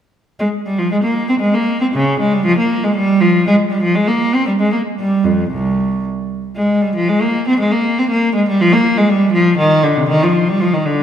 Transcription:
0, 0, Header, 1, 2, 480
1, 0, Start_track
1, 0, Key_signature, -4, "minor"
1, 0, Tempo, 518583
1, 370, Time_signature, 3, 2, 24, 8
1, 2288, Tempo, 497925
1, 4208, Tempo, 523560
1, 6608, Tempo, 500000
1, 9008, Tempo, 514580
1, 10357, End_track
2, 0, Start_track
2, 0, Title_t, "Cello"
2, 0, Program_c, 0, 42
2, 368, Note_on_c, 0, 56, 60
2, 442, Note_off_c, 0, 56, 0
2, 607, Note_on_c, 0, 55, 56
2, 726, Note_off_c, 0, 55, 0
2, 728, Note_on_c, 0, 53, 60
2, 847, Note_off_c, 0, 53, 0
2, 848, Note_on_c, 0, 56, 72
2, 895, Note_off_c, 0, 56, 0
2, 958, Note_on_c, 0, 58, 62
2, 1193, Note_off_c, 0, 58, 0
2, 1193, Note_on_c, 0, 60, 70
2, 1242, Note_off_c, 0, 60, 0
2, 1298, Note_on_c, 0, 56, 62
2, 1426, Note_off_c, 0, 56, 0
2, 1426, Note_on_c, 0, 58, 68
2, 1673, Note_on_c, 0, 60, 61
2, 1678, Note_off_c, 0, 58, 0
2, 1725, Note_off_c, 0, 60, 0
2, 1796, Note_on_c, 0, 49, 77
2, 2037, Note_on_c, 0, 56, 66
2, 2042, Note_off_c, 0, 49, 0
2, 2161, Note_off_c, 0, 56, 0
2, 2163, Note_on_c, 0, 55, 77
2, 2275, Note_on_c, 0, 53, 86
2, 2284, Note_off_c, 0, 55, 0
2, 2394, Note_on_c, 0, 58, 68
2, 2398, Note_off_c, 0, 53, 0
2, 2633, Note_off_c, 0, 58, 0
2, 2639, Note_on_c, 0, 56, 65
2, 2760, Note_on_c, 0, 55, 78
2, 2761, Note_off_c, 0, 56, 0
2, 2996, Note_off_c, 0, 55, 0
2, 2996, Note_on_c, 0, 53, 75
2, 3239, Note_off_c, 0, 53, 0
2, 3248, Note_on_c, 0, 56, 78
2, 3325, Note_off_c, 0, 56, 0
2, 3472, Note_on_c, 0, 55, 66
2, 3595, Note_off_c, 0, 55, 0
2, 3595, Note_on_c, 0, 53, 76
2, 3715, Note_on_c, 0, 56, 76
2, 3716, Note_off_c, 0, 53, 0
2, 3831, Note_on_c, 0, 58, 71
2, 3838, Note_off_c, 0, 56, 0
2, 4079, Note_off_c, 0, 58, 0
2, 4092, Note_on_c, 0, 60, 71
2, 4211, Note_off_c, 0, 60, 0
2, 4215, Note_on_c, 0, 55, 66
2, 4261, Note_off_c, 0, 55, 0
2, 4331, Note_on_c, 0, 56, 62
2, 4446, Note_off_c, 0, 56, 0
2, 4446, Note_on_c, 0, 58, 58
2, 4519, Note_off_c, 0, 58, 0
2, 4696, Note_on_c, 0, 55, 59
2, 4926, Note_on_c, 0, 41, 49
2, 4930, Note_off_c, 0, 55, 0
2, 5170, Note_off_c, 0, 41, 0
2, 5172, Note_on_c, 0, 36, 54
2, 5646, Note_off_c, 0, 36, 0
2, 6129, Note_on_c, 0, 56, 60
2, 6352, Note_off_c, 0, 56, 0
2, 6366, Note_on_c, 0, 55, 55
2, 6488, Note_off_c, 0, 55, 0
2, 6492, Note_on_c, 0, 53, 64
2, 6607, Note_off_c, 0, 53, 0
2, 6612, Note_on_c, 0, 56, 70
2, 6732, Note_off_c, 0, 56, 0
2, 6739, Note_on_c, 0, 58, 63
2, 6977, Note_off_c, 0, 58, 0
2, 6988, Note_on_c, 0, 60, 62
2, 7099, Note_off_c, 0, 60, 0
2, 7103, Note_on_c, 0, 56, 64
2, 7216, Note_on_c, 0, 58, 64
2, 7217, Note_off_c, 0, 56, 0
2, 7458, Note_off_c, 0, 58, 0
2, 7476, Note_on_c, 0, 60, 63
2, 7587, Note_off_c, 0, 60, 0
2, 7592, Note_on_c, 0, 58, 69
2, 7819, Note_off_c, 0, 58, 0
2, 7824, Note_on_c, 0, 56, 59
2, 7936, Note_off_c, 0, 56, 0
2, 7952, Note_on_c, 0, 55, 71
2, 8059, Note_off_c, 0, 55, 0
2, 8073, Note_on_c, 0, 53, 81
2, 8181, Note_off_c, 0, 53, 0
2, 8186, Note_on_c, 0, 58, 76
2, 8416, Note_off_c, 0, 58, 0
2, 8428, Note_on_c, 0, 56, 68
2, 8537, Note_off_c, 0, 56, 0
2, 8539, Note_on_c, 0, 55, 72
2, 8762, Note_on_c, 0, 53, 70
2, 8772, Note_off_c, 0, 55, 0
2, 8999, Note_off_c, 0, 53, 0
2, 9009, Note_on_c, 0, 51, 83
2, 9238, Note_off_c, 0, 51, 0
2, 9241, Note_on_c, 0, 50, 65
2, 9360, Note_off_c, 0, 50, 0
2, 9367, Note_on_c, 0, 48, 71
2, 9483, Note_off_c, 0, 48, 0
2, 9486, Note_on_c, 0, 51, 88
2, 9600, Note_off_c, 0, 51, 0
2, 9614, Note_on_c, 0, 53, 71
2, 9847, Note_off_c, 0, 53, 0
2, 9852, Note_on_c, 0, 55, 75
2, 9964, Note_on_c, 0, 53, 71
2, 9967, Note_off_c, 0, 55, 0
2, 10084, Note_off_c, 0, 53, 0
2, 10086, Note_on_c, 0, 51, 62
2, 10198, Note_on_c, 0, 50, 63
2, 10206, Note_off_c, 0, 51, 0
2, 10357, Note_off_c, 0, 50, 0
2, 10357, End_track
0, 0, End_of_file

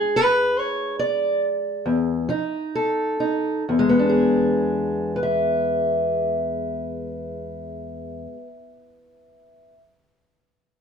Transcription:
0, 0, Header, 1, 2, 480
1, 0, Start_track
1, 0, Tempo, 803213
1, 593, Tempo, 870827
1, 1553, Tempo, 955414
1, 2033, Time_signature, 12, 3, 24, 8
1, 2033, Tempo, 986842
1, 5493, End_track
2, 0, Start_track
2, 0, Title_t, "Steel-string acoustic guitar"
2, 0, Program_c, 0, 25
2, 0, Note_on_c, 0, 40, 76
2, 0, Note_on_c, 0, 56, 53
2, 0, Note_on_c, 0, 62, 51
2, 0, Note_on_c, 0, 68, 107
2, 97, Note_on_c, 0, 71, 99
2, 115, Note_off_c, 0, 68, 0
2, 305, Note_off_c, 0, 40, 0
2, 353, Note_off_c, 0, 71, 0
2, 353, Note_on_c, 0, 73, 89
2, 592, Note_off_c, 0, 73, 0
2, 594, Note_on_c, 0, 74, 92
2, 824, Note_off_c, 0, 74, 0
2, 1069, Note_on_c, 0, 40, 69
2, 1274, Note_off_c, 0, 56, 0
2, 1277, Note_off_c, 0, 62, 0
2, 1307, Note_off_c, 0, 40, 0
2, 1307, Note_on_c, 0, 53, 73
2, 1312, Note_on_c, 0, 63, 62
2, 1563, Note_on_c, 0, 69, 68
2, 1743, Note_off_c, 0, 53, 0
2, 1781, Note_off_c, 0, 63, 0
2, 1787, Note_on_c, 0, 63, 57
2, 2002, Note_off_c, 0, 63, 0
2, 2008, Note_off_c, 0, 69, 0
2, 2032, Note_on_c, 0, 40, 64
2, 2082, Note_on_c, 0, 56, 66
2, 2132, Note_on_c, 0, 59, 61
2, 2180, Note_on_c, 0, 62, 56
2, 2229, Note_on_c, 0, 68, 55
2, 2746, Note_off_c, 0, 62, 0
2, 2748, Note_on_c, 0, 71, 68
2, 2780, Note_off_c, 0, 68, 0
2, 2781, Note_on_c, 0, 76, 68
2, 4258, Note_off_c, 0, 40, 0
2, 4308, Note_off_c, 0, 56, 0
2, 4358, Note_off_c, 0, 59, 0
2, 4974, Note_off_c, 0, 71, 0
2, 5007, Note_off_c, 0, 76, 0
2, 5493, End_track
0, 0, End_of_file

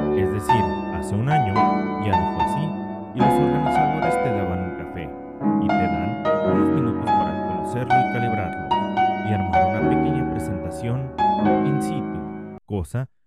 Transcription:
0, 0, Header, 1, 2, 480
1, 0, Start_track
1, 0, Key_signature, -5, "major"
1, 0, Tempo, 824176
1, 1866, Time_signature, 4, 2, 24, 8
1, 7327, End_track
2, 0, Start_track
2, 0, Title_t, "Upright piano"
2, 0, Program_c, 0, 0
2, 0, Note_on_c, 0, 38, 54
2, 0, Note_on_c, 0, 50, 45
2, 0, Note_on_c, 0, 54, 45
2, 0, Note_on_c, 0, 66, 57
2, 0, Note_on_c, 0, 74, 82
2, 57, Control_c, 0, 64, 127
2, 254, Note_off_c, 0, 74, 0
2, 286, Note_on_c, 0, 81, 103
2, 734, Note_off_c, 0, 66, 0
2, 736, Note_off_c, 0, 81, 0
2, 762, Note_on_c, 0, 78, 78
2, 899, Note_on_c, 0, 52, 41
2, 905, Note_off_c, 0, 78, 0
2, 906, Note_on_c, 0, 83, 94
2, 909, Note_on_c, 0, 57, 40
2, 914, Note_on_c, 0, 78, 69
2, 918, Note_on_c, 0, 62, 45
2, 1211, Note_off_c, 0, 83, 0
2, 1239, Note_on_c, 0, 81, 89
2, 1387, Note_off_c, 0, 81, 0
2, 1395, Note_on_c, 0, 81, 85
2, 1847, Note_off_c, 0, 78, 0
2, 1848, Note_off_c, 0, 81, 0
2, 1859, Note_on_c, 0, 37, 57
2, 1863, Note_off_c, 0, 38, 0
2, 1863, Note_off_c, 0, 52, 0
2, 1863, Note_on_c, 0, 49, 51
2, 1865, Note_off_c, 0, 50, 0
2, 1865, Note_on_c, 0, 80, 89
2, 1866, Note_on_c, 0, 53, 49
2, 1868, Note_off_c, 0, 54, 0
2, 1868, Note_off_c, 0, 57, 0
2, 1868, Note_on_c, 0, 59, 62
2, 1872, Note_off_c, 0, 62, 0
2, 1874, Control_c, 0, 64, 0
2, 1876, Note_on_c, 0, 77, 60
2, 1969, Control_c, 0, 64, 127
2, 2124, Note_off_c, 0, 77, 0
2, 2133, Note_on_c, 0, 77, 67
2, 2146, Note_off_c, 0, 80, 0
2, 2185, Note_on_c, 0, 78, 76
2, 2191, Note_off_c, 0, 77, 0
2, 2343, Note_on_c, 0, 77, 80
2, 2346, Note_off_c, 0, 78, 0
2, 2356, Note_on_c, 0, 71, 58
2, 3129, Note_off_c, 0, 77, 0
2, 3139, Note_off_c, 0, 49, 0
2, 3148, Note_on_c, 0, 49, 45
2, 3160, Note_on_c, 0, 51, 41
2, 3166, Note_on_c, 0, 56, 50
2, 3288, Note_off_c, 0, 71, 0
2, 3315, Note_on_c, 0, 77, 85
2, 3640, Note_on_c, 0, 75, 87
2, 3644, Note_on_c, 0, 70, 60
2, 3649, Note_off_c, 0, 77, 0
2, 3753, Note_on_c, 0, 42, 53
2, 3765, Note_off_c, 0, 49, 0
2, 3773, Note_on_c, 0, 49, 55
2, 3783, Note_off_c, 0, 37, 0
2, 3787, Note_off_c, 0, 53, 0
2, 3788, Note_off_c, 0, 59, 0
2, 3789, Note_off_c, 0, 51, 0
2, 3793, Note_off_c, 0, 56, 0
2, 3794, Note_on_c, 0, 58, 51
2, 3795, Control_c, 0, 64, 0
2, 3813, Note_on_c, 0, 63, 64
2, 3896, Control_c, 0, 64, 127
2, 4094, Note_off_c, 0, 75, 0
2, 4118, Note_on_c, 0, 80, 90
2, 4573, Note_off_c, 0, 80, 0
2, 4576, Note_off_c, 0, 70, 0
2, 4602, Note_on_c, 0, 78, 101
2, 5072, Note_on_c, 0, 82, 96
2, 5092, Note_off_c, 0, 78, 0
2, 5223, Note_on_c, 0, 78, 84
2, 5230, Note_off_c, 0, 82, 0
2, 5543, Note_off_c, 0, 78, 0
2, 5552, Note_on_c, 0, 78, 88
2, 5563, Note_on_c, 0, 73, 62
2, 5688, Note_off_c, 0, 42, 0
2, 5699, Note_off_c, 0, 49, 0
2, 5702, Note_on_c, 0, 39, 52
2, 5709, Note_off_c, 0, 58, 0
2, 5710, Note_on_c, 0, 51, 44
2, 5712, Control_c, 0, 64, 0
2, 5716, Note_on_c, 0, 54, 47
2, 5718, Note_off_c, 0, 63, 0
2, 5730, Note_on_c, 0, 61, 52
2, 5830, Control_c, 0, 64, 127
2, 6488, Note_off_c, 0, 78, 0
2, 6493, Note_off_c, 0, 73, 0
2, 6514, Note_on_c, 0, 80, 89
2, 6548, Note_off_c, 0, 80, 0
2, 6631, Note_on_c, 0, 44, 50
2, 6641, Note_off_c, 0, 51, 0
2, 6650, Note_on_c, 0, 51, 43
2, 6662, Note_off_c, 0, 39, 0
2, 6664, Note_off_c, 0, 54, 0
2, 6670, Note_on_c, 0, 78, 63
2, 6672, Control_c, 0, 64, 0
2, 6673, Note_on_c, 0, 54, 47
2, 6676, Note_off_c, 0, 61, 0
2, 6676, Note_on_c, 0, 72, 55
2, 6695, Note_on_c, 0, 60, 56
2, 6760, Control_c, 0, 64, 127
2, 7123, Note_off_c, 0, 78, 0
2, 7327, Note_off_c, 0, 44, 0
2, 7327, Note_off_c, 0, 51, 0
2, 7327, Note_off_c, 0, 54, 0
2, 7327, Note_off_c, 0, 60, 0
2, 7327, Note_off_c, 0, 72, 0
2, 7327, End_track
0, 0, End_of_file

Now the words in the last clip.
es decir, hace un año, ya no fue así, y los organizadores te daban un café, y te dan unos minutos para conocerlo y calibrarlo, y armar una pequeña presentación in situ, cosa